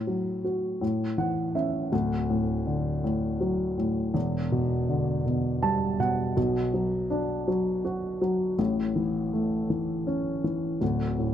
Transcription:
0.00 0.78 A2 soft
0.07 0.79 F#3 soft
0.44 0.81 F#4 soft
0.81 1.89 A2 medium
1.18 1.90 E3 soft
1.18 1.53 F#5 soft
1.55 1.91 C#4 soft
1.55 1.90 E5 medium
1.92 4.11 D1 medium
1.92 4.11 D2 medium
2.30 3.02 A2 medium
2.67 4.11 D3 soft
3.04 3.76 A2 medium
3.40 4.13 F#3 medium
3.78 4.14 A2 soft
4.14 6.33 E1 medium
4.14 6.33 E2 medium
4.52 5.24 B2 medium
4.89 6.33 D3 medium
5.26 5.98 B2 medium
5.62 6.35 G3 medium
5.62 5.97 A5 medium
6.00 6.35 B2 soft
6.00 6.34 F#5 medium
6.37 8.55 B1 medium
6.37 8.55 B2 medium
6.74 7.46 F#3 medium
7.10 8.55 D4 medium
7.48 8.20 F#3 medium
7.85 8.57 F#4 medium
8.21 8.58 F#3 medium
8.59 10.77 A1 medium
8.59 10.77 A2 medium
8.96 9.68 E3 medium
9.33 10.77 A3 soft
9.70 10.43 E3 medium
10.07 10.79 C#4 soft
10.44 10.80 E3 medium
10.81 11.33 D1 medium
10.81 11.33 D2 medium
11.18 11.33 A2 medium

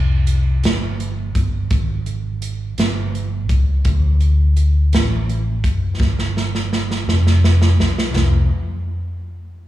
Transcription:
0.00 0.59 C2 medium
0.27 closed hi-hat medium
0.63 1.31 G1 medium
0.63 snare loud
0.63 closed hi-hat medium
1.00 closed hi-hat soft
1.35 1.68 G1 medium
1.35 kick medium
1.35 closed hi-hat medium
1.71 2.74 G#1 medium
1.71 kick loud
1.71 closed hi-hat medium
2.06 closed hi-hat soft
2.42 closed hi-hat medium
2.78 3.49 G1 medium
2.78 snare medium
2.78 closed hi-hat medium
3.15 closed hi-hat soft
3.49 3.82 C#2 medium
3.49 kick medium
3.49 closed hi-hat medium
3.85 4.95 D2 medium
3.85 kick loud
3.85 closed hi-hat medium
4.20 closed hi-hat soft
4.57 closed hi-hat medium
4.93 5.64 A1 medium
4.93 snare medium
4.93 closed hi-hat medium
5.29 closed hi-hat soft
5.64 5.97 F#1 medium
5.64 kick medium
5.64 closed hi-hat medium
6.00 7.03 G1 medium
6.00 kick medium
6.00 snare soft
6.19 snare soft
6.37 snare medium
6.55 snare soft
6.73 snare medium
6.91 snare medium
7.07 7.75 F1 medium
7.07 snare medium
7.27 snare medium
7.44 snare medium
7.62 snare medium
7.79 8.12 B1 medium
7.79 snare medium
7.98 snare medium
8.14 8.47 C2 medium
8.14 snare medium
8.14 floor tom medium

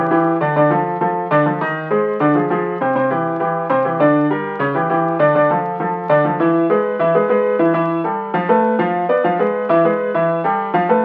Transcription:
0.11 0.35 E3 medium
0.11 0.35 E4 medium
0.11 0.35 G4 medium
0.41 0.53 D3 medium
0.41 0.53 D4 medium
0.41 0.53 D5 medium
0.56 0.68 D3 medium
0.56 0.68 D4 medium
0.56 0.68 D5 medium
0.70 0.95 F3 medium
0.70 0.95 F4 medium
0.70 0.95 A4 medium
1.01 1.25 F3 medium
1.01 1.25 F4 medium
1.01 1.25 A4 medium
1.31 1.43 D3 medium
1.31 1.43 D4 medium
1.31 1.43 D5 medium
1.46 1.58 F3 medium
1.46 1.58 F4 medium
1.46 1.58 A4 medium
1.61 1.85 D#3 medium
1.61 1.85 D#4 medium
1.61 1.85 D#5 medium
1.90 2.15 G#3 medium
1.90 2.15 G#4 medium
1.90 2.15 C5 medium
2.20 2.32 D3 medium
2.20 2.32 D4 medium
2.20 2.33 D5 medium
2.35 2.47 F3 medium
2.35 2.47 F4 medium
2.35 2.47 G#4 medium
2.50 2.75 F3 medium
2.50 2.75 F4 medium
2.50 2.75 G#4 medium
2.81 2.93 C3 medium
2.81 2.93 C4 medium
2.81 2.93 C5 medium
2.95 3.07 C3 medium
2.95 3.08 C4 medium
2.95 3.08 C5 medium
3.11 3.35 E3 medium
3.11 3.35 E4 medium
3.11 3.35 G4 medium
3.40 3.64 E3 medium
3.40 3.65 E4 medium
3.40 3.65 G4 medium
3.70 3.82 C3 medium
3.70 3.82 C4 medium
3.70 3.82 C5 medium
3.85 3.97 E3 medium
3.85 3.97 E4 medium
3.85 3.97 G4 medium
4.00 4.24 D3 medium
4.00 4.25 D4 medium
4.00 4.25 D5 medium
4.30 4.55 G3 medium
4.30 4.55 G4 medium
4.30 4.55 A#4 medium
4.59 4.72 C#3 medium
4.59 4.72 C#4 medium
4.59 4.72 C#5 medium
4.75 4.87 E3 medium
4.75 4.87 E4 medium
4.75 4.88 G4 medium
4.90 5.14 E3 medium
4.90 5.14 E4 medium
4.90 5.14 G4 medium
5.19 5.32 D3 medium
5.19 5.32 D4 medium
5.19 5.32 D5 medium
5.35 5.47 D3 medium
5.35 5.47 D4 medium
5.35 5.48 D5 medium
5.50 5.75 F3 medium
5.50 5.75 F4 medium
5.50 5.75 A4 medium
5.80 6.04 F3 medium
5.80 6.04 F4 medium
5.80 6.05 A4 medium
6.09 6.22 D3 medium
6.09 6.22 D4 medium
6.09 6.22 D5 medium
6.25 6.37 F3 medium
6.25 6.37 F4 medium
6.25 6.37 A4 medium
6.40 6.64 E3 medium
6.40 6.64 E4 medium
6.40 6.65 E5 medium
6.70 6.94 G#3 medium
6.70 6.94 G#4 medium
6.70 6.95 B4 medium
6.99 7.12 E3 medium
6.99 7.12 E4 medium
6.99 7.12 E5 medium
7.15 7.27 G#3 medium
7.15 7.27 G#4 medium
7.15 7.27 B4 medium
7.29 7.54 G#3 medium
7.29 7.54 G#4 medium
7.29 7.54 B4 medium
7.59 7.72 E3 medium
7.59 7.72 E4 medium
7.59 7.72 E5 medium
7.74 7.99 E3 medium
7.74 7.99 E4 medium
7.74 7.99 E5 medium
8.04 8.29 G3 medium
8.04 8.29 G4 medium
8.04 8.29 A4 medium
8.34 8.46 F3 medium
8.34 8.47 F4 medium
8.34 8.47 F5 medium
8.49 8.74 A3 medium
8.49 8.74 A4 medium
8.49 8.74 B4 medium
8.79 9.04 F3 medium
8.79 9.04 F4 medium
8.79 9.04 F5 medium
9.09 9.21 B3 medium
9.09 9.22 B4 medium
9.09 9.22 D5 medium
9.24 9.37 F3 medium
9.24 9.37 F4 medium
9.24 9.37 F5 medium
9.39 9.64 G#3 medium
9.39 9.64 G#4 medium
9.39 9.64 B4 medium
9.69 9.81 E3 medium
9.69 9.82 E4 medium
9.69 9.82 E5 medium
9.84 10.09 G#3 medium
9.84 10.09 G#4 medium
9.84 10.09 B4 medium
10.14 10.39 E3 medium
10.14 10.39 E4 medium
10.14 10.39 E5 medium
10.44 10.69 G3 medium
10.44 10.69 G4 medium
10.44 10.69 A4 medium
10.74 10.86 F3 medium
10.74 10.86 F4 medium
10.74 10.87 F5 medium
10.89 11.05 A3 medium
10.89 11.05 A4 medium
10.89 11.05 B4 medium

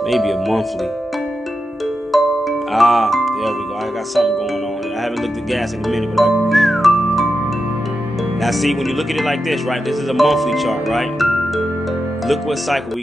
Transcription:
0.00 0.44 E4 medium
0.00 0.78 C5 medium
0.00 1.13 D5 medium
0.00 0.75 C6 medium
0.12 1.13 E5 medium
0.46 1.12 E4 medium
0.79 1.13 C5 medium
1.13 2.46 D4 medium
1.13 2.10 A5 medium
1.46 2.79 F4 medium
1.80 3.14 A4 medium
2.14 3.14 D5 medium
2.14 2.82 C6 medium
2.47 3.14 D4 medium
2.80 3.14 F4 medium
2.80 3.15 D6 medium
3.12 4.15 C4 medium
3.12 4.79 C6 medium
3.47 4.15 F4 medium
3.81 4.15 G4 medium
4.15 5.17 D5 medium
4.49 5.15 D4 medium
4.83 5.17 E4 medium
5.17 9.15 D2 medium
5.17 7.17 A2 medium
5.17 10.15 F3 medium
5.17 6.50 D4 medium
5.17 5.83 A5 medium
5.51 6.85 F4 medium
5.84 7.19 A4 medium
5.84 6.19 A5 medium
6.18 7.19 D5 medium
6.18 6.87 C6 medium
6.51 7.18 D4 medium
6.84 7.19 F4 medium
6.84 7.20 D6 medium
7.18 9.17 A#2 medium
7.18 9.17 G3 medium
7.18 8.51 D4 medium
7.18 8.81 C6 medium
7.53 8.84 F4 medium
7.86 9.18 G4 medium
8.19 9.18 A#4 medium
8.52 9.19 D4 medium
8.85 9.19 F4 medium
9.18 10.19 C3 medium
9.18 10.19 A3 medium
9.18 10.19 C4 medium
9.18 10.22 A5 medium
9.52 10.19 F4 medium
9.86 10.19 A4 medium
10.19 11.19 D3 medium
10.19 11.19 E3 medium
10.19 11.19 C4 medium
10.19 11.20 D5 medium
10.19 11.23 C6 medium
10.52 11.20 C4 medium
10.86 11.20 E4 medium
11.20 12.94 F2 medium
11.20 12.94 C3 medium
11.20 12.94 A3 medium
11.20 12.55 F4 medium
11.20 12.87 F6 medium
11.53 12.90 A4 medium
11.87 12.94 C5 medium
12.22 12.94 F5 medium
12.57 12.94 F4 medium
12.91 12.94 A4 medium

